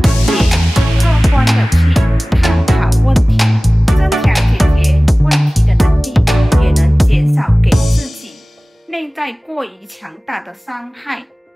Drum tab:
CC |----------------|----------------|----------------|----------------|
HH |x-x-x-x-x-x-x-x-|x-x-x-x-x-x-x-x-|x-x-x-x-x-x-x-x-|x-x-x-x-x-x-----|
CP |----x-------x---|----x-------x---|----x-------x---|----x-----------|
BD |o--o--o---o-----|o--o--o---o-----|o--o--o---o-----|o--o--o---o-----|

CC |x---------------|
HH |----------------|
CP |----------------|
BD |o---------------|